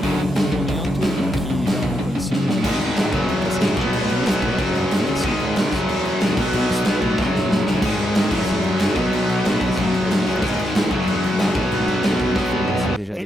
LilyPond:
<<
  \new Staff \with { instrumentName = "Overdriven electric guitar" } { \clef bass \time 4/4 \key fis \mixolydian \tempo 4 = 185 <fis, cis fis>8 <fis, cis>8 <fis, cis>8 <fis, cis>8 <fis, cis>8 <fis, cis>8 <fis, cis>8 <fis, cis>8 | <fis, cis>8 <fis, cis>8 <fis, cis>8 <fis, cis>8 <fis, cis>8 <fis, cis>8 <fis, cis>8 <fis, cis>8 | <gis, dis gis>4. <fis, cis fis>4. <fis, cis fis>8 <b, fis b>8~ | <b, fis b>4 <b, fis b>4 <fis, cis fis>4. <fis, cis fis>8 |
<gis, dis gis>4. <fis, cis fis>4. <fis, cis fis>8 <b, fis b>8~ | <b, fis b>4 <b, fis b>4 <fis, cis fis>4. <fis, cis fis>8 | <gis, dis gis>4. <fis, cis fis>4. <fis, cis fis>8 <b, fis b>8~ | <b, fis b>4 <b, fis b>4 <fis, cis fis>4. <fis, cis fis>8 |
<gis, dis gis>4. <fis, cis fis>4. <fis, cis fis>8 <b, fis b>8~ | <b, fis b>4 <b, fis b>4 <b, fis b>4. <b, fis b>8 | }
  \new Staff \with { instrumentName = "Overdriven electric guitar" } { \clef bass \time 4/4 \key fis \mixolydian <fis, cis fis>8 <fis, cis>8 <fis, cis>8 <fis, cis>8 <fis, cis>8 <fis, cis>8 <fis, cis>8 <fis, cis>8 | <fis, cis>8 <fis, cis>8 <fis, cis>8 <fis, cis>8 <fis, cis>8 <fis, cis>8 <fis, cis>8 <fis, cis>8 | <gis, dis gis>4. <fis, cis fis>2 <b, fis b>8~ | <b, fis b>2 <fis, cis fis>2 |
<gis, dis gis>4. <fis, cis fis>2 <b, fis b>8~ | <b, fis b>2 <fis, cis fis>2 | <gis, dis gis>4. <fis, cis fis>2 <b, fis b>8~ | <b, fis b>2 <fis, cis fis>2 |
<gis, dis gis>4. <fis, cis fis>2 <b, fis b>8~ | <b, fis b>2 <b, fis b>2 | }
  \new Staff \with { instrumentName = "Picked electric bass" } { \clef bass \time 4/4 \key fis \mixolydian fis,,8 fis,,8 fis,,8 e,,8 fis,,8 fis,,8 cis,8 e,8 | fis,,8 fis,,8 fis,,8 e,,8 r2 | gis,,8 gis,,8 gis,,8 fis,,8 e,4 fis,,8 b,,8 | b,,8 b,,8 b,,8 b,,8 fis,,4 fis,,8 cis,8 |
gis,,8 gis,,8 gis,,8 fis,,8 e,4 ais,,8 b,,8 | b,,8 b,,8 b,,8 b,,8 fis,,4 fis,,8 cis,8 | gis,,8 gis,,8 gis,,8 fis,,8 e,4 fis,,8 b,,8 | b,,8 b,,8 b,,8 b,,8 fis,,4 fis,,8 cis,8 |
gis,,8 gis,,8 gis,,8 fis,,8 e,4 fis,,8 b,,8 | b,,8 b,,8 b,,8 b,,8 b,,4 b,,8 fis,,8 | }
  \new DrumStaff \with { instrumentName = "Drums" } \drummode { \time 4/4 <hho bd>4 <hho sn>8 bd8 <hho bd>8 bd8 <hho sn>4 | <hho bd>4 <hho sn>8 bd8 r4 sn8 sn8 | <cymc bd>8 cymc8 <cymc sn>8 <cymc bd>8 cymc8 cymc8 <cymc sn>8 <cymc bd>8 | cymc8 cymc8 <cymc sn>8 <cymc bd>8 <cymc bd>8 cymc8 <cymc sn>8 cymc8 |
<cymc bd>8 cymc8 <cymc sn>8 <cymc bd>8 cymc8 cymc8 <cymc sn>8 <cymc bd>8 | cymc8 cymc8 <cymc sn>8 <cymc bd>8 <bd sn>8 sn8 sn8 sn8 | <cymc bd>8 cymc8 <cymc sn>8 <cymc bd>8 cymc8 cymc8 <cymc sn>8 <cymc bd>8 | cymc8 cymc8 <cymc sn>8 <cymc bd>8 <cymc bd>8 cymc8 <cymc sn>8 cymc8 |
<cymc bd>8 cymc8 <cymc sn>8 <cymc bd>8 cymc8 cymc8 <cymc sn>8 <cymc bd>8 | cymc8 cymc8 <cymc sn>8 <cymc bd>8 <bd sn>8 tommh8 toml8 tomfh8 | }
>>